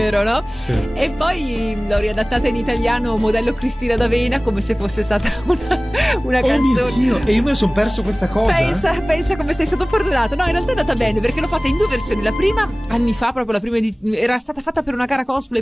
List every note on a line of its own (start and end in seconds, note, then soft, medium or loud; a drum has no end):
0.00 0.29 F1 loud
0.00 0.70 A2 medium
0.00 0.70 F3 medium
0.00 0.66 C4 medium
0.00 0.70 C4 medium
0.00 0.66 D4 medium
0.00 0.66 F4 medium
0.00 3.84 F4 medium
0.00 0.67 G4 medium
0.00 6.77 A4 medium
0.00 3.84 D5 medium
0.00 6.77 A5 medium
0.00 0.34 B5 loud
0.32 0.71 E1 loud
0.32 0.53 A5 medium
0.32 ride medium
0.54 0.74 G5 medium
0.73 2.32 D1 loud
0.73 1.92 A2 medium
0.73 3.94 A2 medium
0.73 3.94 F3 medium
0.73 2.28 C4 medium
0.73 2.28 D4 medium
0.73 3.94 D4 medium
0.73 2.28 F4 medium
0.73 2.28 A4 medium
0.73 1.35 F5 medium
0.73 kick loud
0.73 ride medium
1.14 ride medium
1.36 2.13 F5 medium
1.54 snare loud
1.54 ride medium
1.54 tambourine medium
1.95 kick medium
1.95 ride medium
2.18 2.37 G5 medium
2.35 3.94 D1 loud
2.35 3.90 C4 medium
2.35 3.90 D4 medium
2.35 3.90 F4 medium
2.35 3.90 A4 medium
2.35 3.18 A5 medium
2.35 kick medium
2.35 ride medium
2.76 kick medium
2.76 ride medium
3.16 3.56 B5 medium
3.16 snare loud
3.16 ride medium
3.16 tambourine medium
3.57 3.97 A5 medium
3.57 ride medium
3.97 5.57 A1 loud
3.97 5.16 A2 medium
3.97 6.78 C3 medium
3.97 5.16 E3 medium
3.97 5.52 B3 medium
3.97 6.78 B3 medium
3.97 5.52 C4 medium
3.97 6.78 E4 medium
3.97 5.52 E4 medium
3.97 6.81 E4 medium
3.97 5.53 A4 medium
3.97 4.76 E5 medium
3.97 kick loud
3.97 ride medium
4.38 ride medium
4.78 5.58 E5 medium
4.78 snare loud
4.78 ride medium
4.78 tambourine medium
5.19 kick medium
5.19 ride medium
5.59 6.79 A1 loud
5.59 6.80 B3 medium
5.59 6.82 C4 medium
5.59 6.82 E4 medium
5.59 6.83 A4 medium
5.59 6.02 G5 loud
5.59 ride medium
6.00 6.42 A5 medium
6.00 kick medium
6.00 ride medium
6.41 6.80 C6 loud
6.41 snare loud
6.41 ride medium
6.41 tambourine medium
6.81 7.20 G1 medium
6.81 7.99 G2 medium
6.81 10.44 B2 medium
6.81 8.00 D3 medium
6.81 10.44 G3 medium
6.81 8.36 B3 medium
6.81 8.36 D4 medium
6.81 10.44 D4 medium
6.81 13.21 F4 medium
6.81 8.36 F4 medium
6.81 8.37 G4 medium
6.81 8.42 D5 medium
6.81 10.43 G5 medium
6.81 7.24 B5 medium
6.81 ride medium
7.23 8.81 G1 loud
7.23 8.05 A5 loud
7.23 kick loud
7.23 ride medium
7.64 ride medium
8.03 8.82 G5 medium
8.03 snare loud
8.03 ride medium
8.03 tambourine medium
8.44 10.45 F5 medium
8.44 kick medium
8.44 ride medium
8.84 10.43 G1 loud
8.84 10.38 B3 medium
8.84 10.39 D4 medium
8.84 10.39 F4 medium
8.84 10.39 G4 medium
8.84 9.47 F5 medium
8.84 ride medium
9.25 kick medium
9.25 ride medium
9.49 9.66 F5 medium
9.65 10.08 C6 medium
9.65 snare loud
9.65 ride medium
9.65 tambourine medium
10.06 10.48 B5 medium
10.06 ride medium
10.46 12.05 F1 loud
10.46 13.21 A2 medium
10.46 11.64 C3 medium
10.46 13.21 F3 medium
10.46 12.00 C4 medium
10.46 13.21 C4 medium
10.46 12.01 D4 medium
10.46 12.01 F4 medium
10.46 12.01 A4 medium
10.46 13.21 C5 medium
10.46 13.21 D5 medium
10.46 13.21 A5 medium
10.46 11.25 A5 loud
10.46 kick loud
10.46 ride medium
10.87 ride medium
11.27 12.10 C6 loud
11.27 snare loud
11.27 ride medium
11.27 tambourine medium
11.68 kick loud
11.68 ride medium
12.06 13.21 F1 loud
12.06 13.21 C4 medium
12.06 13.21 D4 medium
12.06 13.21 F4 medium
12.06 12.15 A4 medium
12.06 ride medium
12.12 13.21 C5 medium
12.12 12.67 C6 loud
12.49 kick medium
12.49 ride medium
12.73 12.92 A5 medium
12.90 13.21 B5 medium
12.90 snare loud
12.90 ride medium
12.90 tambourine medium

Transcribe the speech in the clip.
vero, no? Sì. E poi l'ho riadattata in italiano modello Cristina D'Avena come se fosse stata una, una Oh mio canzone. Dio, e io me ne sono perso questa cosa. Pensa, pensa come sei stato fortunato. No, in realtà è andata bene perché l'ho fatta in due versioni. La prima, anni fa, proprio la prima edi- era stata fatta per una gara cosplay,